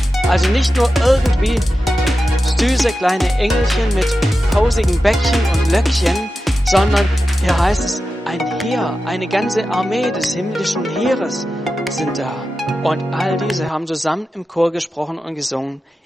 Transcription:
0.03 closed hi-hat
0.14 F#5
0.24 C#2 C#4 F4 F#4 A#4 F5, closed hi-hat
0.34 C#2 C#4 F4 F#4 A#4 F5
0.44 clap, closed hi-hat
0.64 closed hi-hat
0.75 clap, closed hi-hat
0.80 closed hi-hat
0.85 closed hi-hat
0.96 C#2 C#4 F4 F#4 A#4 C#5 D#5, snare
1.05 kick, open hi-hat
1.16 C#2 C#4 F4 F#4 A#4 F5
1.26 B1 D#4 F#4 A#4 B4 F#5, kick, closed hi-hat
1.46 closed hi-hat
1.57 kick, closed hi-hat
1.62 closed hi-hat
1.66 closed hi-hat
1.87 B1 D#4 F#4 A#4 B4 F#5, closed hi-hat
1.98 B1 D#4 F#4 A#4 B4 F#5 A#5
2.07 B1 D#4 F#4 A#4 B4 F#5, clap, snare, closed hi-hat
2.18 G#5
2.28 B1 D#4 F#4 A#4 B4 G#5, closed hi-hat
2.39 closed hi-hat
2.43 closed hi-hat
2.48 closed hi-hat
2.59 snare
2.68 open hi-hat
2.79 G#5, snare
2.89 G#5, closed hi-hat
3.09 closed hi-hat
3.20 F#5, kick, snare, closed hi-hat
3.25 closed hi-hat
3.30 F#5, closed hi-hat
3.50 G#1 D#4 F#4 G#4 B4 C#5 F#5, closed hi-hat
3.61 G#1 D#4 F#4 G#4 B4 F#5
3.71 clap, closed hi-hat
3.91 closed hi-hat
4.02 A#4, clap, closed hi-hat
4.07 closed hi-hat
4.11 A#4, closed hi-hat
4.22 G#2 D#4 F#4 G#4 B4 F5, snare
4.32 A#4, kick, open hi-hat
4.43 G#1 D#4 F#4 G#4 B4 F#5
4.52 C#2 C#4 F4 G#4 B4 F5, kick, closed hi-hat
4.73 closed hi-hat
4.84 kick, closed hi-hat
4.88 closed hi-hat
4.93 closed hi-hat
5.13 C#2 C#4 F4 G#4 B4 F5, closed hi-hat
5.24 C#2 C#4 F4 G#4 B4 F5 A#5
5.34 C#2 C#4 F4 G#4 B4 F5, clap, snare, closed hi-hat
5.45 G#5
5.54 C#2 C#4 F4 G#4 B4 G#5, closed hi-hat
5.65 closed hi-hat
5.70 closed hi-hat
5.75 closed hi-hat
5.86 snare
5.95 open hi-hat
6.06 G#5, snare
6.15 G#5, closed hi-hat
6.36 closed hi-hat
6.47 kick, snare, closed hi-hat
6.52 closed hi-hat
6.56 closed hi-hat
6.67 F#5
6.77 C#2 C#4 F4 F#4 A#4 F5, closed hi-hat
6.88 C#2 C#4 F4 F#4 A#4 F5
6.97 clap, closed hi-hat
7.18 closed hi-hat
7.28 clap, closed hi-hat
7.33 closed hi-hat
7.38 closed hi-hat
7.49 C#2 C#4 F4 F#4 A#4 C#5 D#5, snare
7.58 kick, open hi-hat
7.69 C#2 C#4 F4 F#4 A#4 F5
7.77 B2 F#3 B3 D#4 F#4 A#4 D#5
7.81 A#4
8.40 B3 D#4 F#4 A#4 D#5 F#5
8.51 B3 D#4 F#4 A#4 F#5 G#5
8.60 B3 D#4 F#4 A#4 D#5, finger snap
8.71 G#5
8.81 B3 D#4 F#4 A#4 F#5
9.33 G#5
9.40 D#3 G#3 B3 D#4 F#4 B4 G#5
9.73 F#5
9.83 F#5
10.03 B3 D#4 F#4 G#4 C#5 D#5
10.14 B3 D#4 F#4 G#4 D#5
10.24 finger snap
10.55 A#4
10.64 A#4
10.75 B3 D#4 F#4 G#4 C#5
10.85 A#4
10.96 B3 D#4 F#4 G#4 D#5
11.03 C#3 G#3 B3 C#4 F4 G#4 C#5 F5
11.07 B4
11.66 B3 C#4 F4 G#4 C#5 F5
11.77 B3 C#4 F4 G#4 F5
11.87 B3 C#4 F4 G#4 C#5, finger snap
11.98 G#5
12.07 B3 C#4 F4 G#4 D#5
12.59 G#5
12.67 C#3 F#3 A#3 C#4 A#4 F5 G#5
13.20 F#5
13.30 C#3 A#3 C#4 F4 F#4 C#5
13.41 C#3 A#3 C#4 F4 F#4 C#5
13.50 finger snap

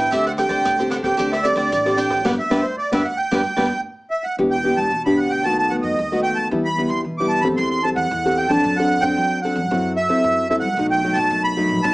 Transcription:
Already playing: B4 G5
0.00 C5
0.11 D2 D3 C4 D4 G4 A4 C5 D5 E5, kick, cross-stick, closed hi-hat
0.26 G4 C5 D5 F#5, closed hi-hat
0.37 C4 G4 A4 G5, muted cavaquinho stroke, cross-stick, closed hi-hat
0.49 D2 G4 C5 D5, kick, closed hi-hat
0.65 D2 A2, kick, cross-stick, closed hi-hat
0.78 C4 G4 A4 C5 D5, closed hi-hat
0.90 D4 G4 C5 D5 F#5, cross-stick, closed hi-hat
1.02 D2 C4 G4 A4 G5, kick, cross-stick
1.17 D2 D3 C4 D4 G4 A4 C5 D5, kick, closed hi-hat
1.32 G4 C5 D5 E5, cross-stick, closed hi-hat
1.43 C4 G4 A4 D5, muted cavaquinho stroke, closed hi-hat
1.56 D2 G4 C5 D5, kick, cross-stick
1.72 A1 A2, kick, closed hi-hat
1.85 C4 G4 A4 C5 D5, cross-stick
1.97 D4 G4 C5 D5 G5, closed hi-hat
2.10 G4 C5 D5, kick, cross-stick
2.25 G1 G3 B3 D4 G4 B4 D5 F#5, kick, snare
2.39 E5
2.50 G1 G3 B3 D4 G4 B4 D5, kick, snare
2.62 C5
2.78 D5
2.91 G1 G3 B3 D4 G4 B4 D5 E5, kick, snare
3.04 F#5
3.17 G5
3.31 G1 G3 B3 D4 G4 B4 D5, kick, snare
3.57 G1 G3 B3 D4 G4 B4 D5, kick, snare
4.10 E5
4.24 F#5
4.38 E1 E3 B3 D4 G4
4.51 G5
4.64 B3 D4 G4
4.77 E1 A5
4.92 E2 B2
5.05 B3 D4 G4 B5
5.17 F#5
5.30 D2 G5
5.44 D#2 D#3 A3 B3 F#4 A5
5.58 A5
5.70 A3 B3 F#4 F#5
5.82 F#2 D#5
5.99 D#2 D#3
6.12 A3 B3 F#4
6.23 G5
6.35 D#2 A5
6.51 E2 E3 G3 B3 E4
6.65 B5
6.78 G3 B3 E4
6.89 E2 C6
7.04 B2 E3
7.18 G3 B3 E4 D6
7.28 A5
7.41 E2 C4 G4 A4 B5
7.57 E2 E3 C6
7.70 C6
7.83 C4 G4 A4 A5
7.96 E2 F#5
8.11 E2 E3
8.25 C4 G4 A4
8.37 G5
8.49 F2 C4 D4 A4 A5
8.64 F#2 F#3
8.77 C4 D4 A4 F#5
9.01 F#2 C4 D4 A4 G5
9.17 F#3
9.42 C4 D4 A4 F#5
9.55 F#2
9.71 F#2 F#3 C4 E4 A4
9.96 E5
10.09 C3 C4 E4 A4
10.24 F#2 F#3
10.50 C4 E4 A4 E5
10.60 C2 F#5
10.77 B1 B2 F#3 A3 D#4
10.90 G5
11.04 F#3 A3 D#4
11.13 B1 A5
11.31 F#2 B2
11.44 B5
11.57 F#3 A3 D#4
11.69 B1
11.83 B1 B2 F#3 A3 D#4 A5

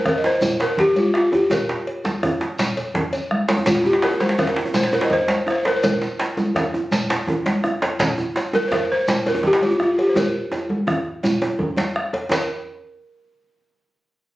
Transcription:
0.05 A#4, bombo rim, bombo low, cowbell, djembe slap, high conga, djembe bass, low conga, shekere
0.18 D#5
0.24 C5, djembe slap
0.41 cowbell, djembe slap, high conga, djembe bass, shekere
0.60 A#4, cowbell, djembe slap, djembe tone, shekere
0.77 G4, bombo rim, bombo low, djembe slap, high conga, low conga, djembe bass
0.96 F4, bombo rim, cowbell, high conga, shekere
1.14 F4, bombo rim, djembe slap
1.32 G4, cowbell, djembe slap, djembe tone, djembe bass
1.50 A#4, bombo low, cowbell, djembe slap, high conga, low conga, djembe bass, shekere
1.69 bombo rim, djembe slap, high conga
1.87 cowbell
2.05 djembe slap, djembe tone, high conga, shekere
2.23 bombo rim, bombo low, cowbell, djembe slap, djembe bass, low conga
2.41 bombo rim, djembe slap, high conga
2.59 cowbell, djembe slap, high conga, shekere
2.77 cowbell, djembe slap, djembe tone, shekere
2.94 bombo low, djembe slap, djembe bass, low conga
3.13 cowbell, djembe slap, low conga, shekere
3.31 bombo rim, high conga
3.48 cowbell, djembe slap, djembe tone, high conga, shekere
3.57 djembe tone
3.66 F4, bombo rim, bombo low, cowbell, djembe slap, high conga, djembe bass, low conga, shekere
3.75 djembe slap
3.84 G4, djembe slap, djembe tone, high conga, shekere
3.93 djembe slap
4.02 A#4, cowbell, djembe slap, high conga, shekere
4.11 djembe tone
4.20 C5, djembe slap, djembe tone, high conga, shekere
4.29 djembe slap
4.38 A#4, bombo rim, bombo low, cowbell, djembe slap, high conga, djembe tone, low conga, djembe bass, shekere
4.47 djembe slap
4.56 djembe slap
4.65 djembe tone
4.74 C5, cowbell, djembe slap, high conga, shekere
4.83 djembe slap
4.87 C5
4.92 A#4, cowbell, djembe slap, djembe tone, shekere
5.01 D#5, djembe slap
5.10 C5, bombo rim, bombo low, djembe slap, high conga, low conga, djembe bass
5.28 bombo rim, cowbell, djembe slap, high conga, shekere
5.47 C5, bombo rim, djembe tone
5.65 A#4, cowbell, djembe slap, djembe tone
5.76 C5
5.83 A#4, bombo rim, bombo low, cowbell, high conga, djembe tone, low conga, djembe bass, shekere
6.01 djembe slap, high conga, shekere
6.19 cowbell, djembe slap, high conga, shekere
6.37 djembe slap, djembe tone, high conga, shekere
6.55 bombo rim, bombo low, cowbell, djembe slap, high conga, djembe bass, low conga, shekere
6.74 djembe tone
6.91 cowbell, djembe slap, high conga, shekere
7.10 cowbell, djembe slap, djembe tone, shekere
7.27 bombo rim, bombo low, djembe slap, high conga, djembe tone, djembe bass, low conga
7.46 bombo rim, cowbell, djembe slap, high conga, shekere
7.64 bombo rim, djembe slap, djembe tone
7.82 cowbell, djembe slap, djembe tone
7.99 bombo low, cowbell, djembe slap, high conga, low conga, djembe bass, shekere
8.18 djembe slap, djembe tone, high conga, shekere
8.36 cowbell, djembe slap, high conga, shekere
8.53 A#4, djembe slap, djembe tone, high conga, shekere
8.68 C5, djembe slap, high conga, djembe bass, low conga
8.72 A#4, bombo rim, bombo low, cowbell, shekere
8.92 C5
9.08 cowbell, djembe slap, high conga, shekere
9.26 A#4, cowbell, djembe slap, djembe tone, shekere
9.35 djembe tone
9.43 G4, bombo rim, bombo low, djembe slap, high conga, low conga, djembe bass
9.53 djembe slap
9.61 F4, bombo rim, cowbell, high conga, shekere
9.70 djembe tone
9.80 F4, bombo rim, djembe tone
9.98 G4, cowbell, djembe slap, djembe tone
10.09 C5
10.15 A#4, bombo rim, bombo low, cowbell, djembe slap, high conga, djembe tone, low conga, djembe bass, shekere
10.35 djembe slap
10.52 bombo rim, cowbell, djembe tone, shekere
10.69 djembe slap, high conga, djembe tone
10.87 bombo rim, bombo low, djembe slap, high conga, djembe tone, low conga, djembe bass
11.23 cowbell, high conga, djembe tone, shekere
11.42 bombo rim, cowbell, djembe slap, djembe tone
11.59 bombo low, djembe bass, low conga
11.76 cowbell, djembe slap, high conga, shekere
11.95 bombo rim, high conga
12.13 cowbell, djembe slap, djembe tone
12.30 A#4, bombo low, cowbell, djembe slap, low conga, djembe bass, shekere

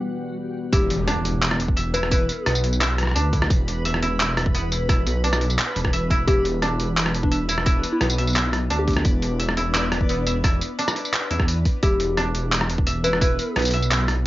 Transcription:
Already playing: E3 G3 B3 F#4 B4 D5
0.72 E1 B3 E4 G4 B4, kick, closed hi-hat, impact
0.90 closed hi-hat
1.07 D4, cross-stick, closed hi-hat
1.25 E1, closed hi-hat
1.42 clap, tambourine
1.51 cross-stick
1.60 closed hi-hat
1.68 kick
1.77 E5, closed hi-hat
1.94 E4 B4, closed hi-hat, tambourine
2.03 B4, cross-stick
2.11 E4 B4, kick, closed hi-hat, tambourine
2.29 closed hi-hat, tambourine
2.46 B1 B3, cross-stick, closed hi-hat
2.55 tambourine
2.64 closed hi-hat
2.73 tambourine
2.81 E4, clap, closed hi-hat
2.98 cross-stick, closed hi-hat
3.03 cross-stick
3.07 cross-stick
3.11 cross-stick
3.15 D2 D4, closed hi-hat
3.33 kick, closed hi-hat
3.42 cross-stick
3.50 E1, kick, closed hi-hat
3.68 closed hi-hat
3.85 E5, closed hi-hat
3.94 cross-stick
4.02 E1 E4, closed hi-hat
4.20 E4, clap, closed hi-hat, tambourine
4.37 cross-stick, closed hi-hat
4.46 kick
4.55 B3, closed hi-hat
4.72 closed hi-hat, tambourine
4.89 E4, kick, cross-stick, closed hi-hat, tambourine
5.06 B1, closed hi-hat, tambourine
5.24 D4, closed hi-hat
5.33 cross-stick, tambourine
5.41 closed hi-hat
5.50 tambourine
5.58 clap, closed hi-hat
5.76 E1, closed hi-hat
5.85 kick, cross-stick
5.93 E5, closed hi-hat
6.10 E4, kick, closed hi-hat
6.27 E1 D4 E4 G4, kick, closed hi-hat
6.45 closed hi-hat
6.62 D4, cross-stick, closed hi-hat
6.80 E1, closed hi-hat
6.97 clap, closed hi-hat, tambourine
7.06 cross-stick
7.14 closed hi-hat
7.23 D4, kick
7.31 D4 E5, closed hi-hat
7.49 E4, closed hi-hat, tambourine
7.58 cross-stick
7.66 E4, kick, closed hi-hat, tambourine
7.83 closed hi-hat, tambourine
7.93 E4
8.01 B1 B3, cross-stick, closed hi-hat
8.10 tambourine
8.18 E5, closed hi-hat
8.27 tambourine
8.30 tambourine
8.33 E4, clap, closed hi-hat, tambourine
8.53 cross-stick, closed hi-hat
8.70 D2 D4, closed hi-hat
8.79 G4
8.88 G4, kick, closed hi-hat
8.90 closed hi-hat
8.93 cross-stick, closed hi-hat
9.05 E1, kick, closed hi-hat
9.22 closed hi-hat
9.40 E5, closed hi-hat
9.49 cross-stick
9.57 E1 E4, closed hi-hat
9.74 E4, clap, closed hi-hat, tambourine
9.92 cross-stick, closed hi-hat
10.01 kick
10.09 B3, closed hi-hat
10.27 E5, closed hi-hat, tambourine
10.44 E4, kick, cross-stick, closed hi-hat, tambourine
10.61 closed hi-hat, tambourine
10.79 D4, closed hi-hat
10.88 cross-stick, tambourine
10.96 closed hi-hat
11.05 tambourine
11.13 clap, closed hi-hat
11.31 E2 E4, closed hi-hat
11.40 kick, cross-stick
11.48 closed hi-hat
11.65 kick, closed hi-hat
11.83 E1 B3 E4 G4 B4, kick, closed hi-hat
12.00 closed hi-hat
12.17 D4, cross-stick, closed hi-hat
12.35 E1, closed hi-hat
12.52 clap, closed hi-hat, tambourine
12.61 cross-stick
12.70 closed hi-hat
12.78 kick
12.87 E5, closed hi-hat
13.04 E4 B4, closed hi-hat, tambourine
13.13 cross-stick
13.21 E4 B4, kick, closed hi-hat, tambourine
13.39 closed hi-hat, tambourine
13.56 B1 B3, cross-stick, closed hi-hat
13.59 closed hi-hat
13.62 closed hi-hat
13.65 closed hi-hat, tambourine
13.68 closed hi-hat
13.71 E5, closed hi-hat
13.74 closed hi-hat
13.83 tambourine
13.91 E4, clap, closed hi-hat
14.08 cross-stick, closed hi-hat

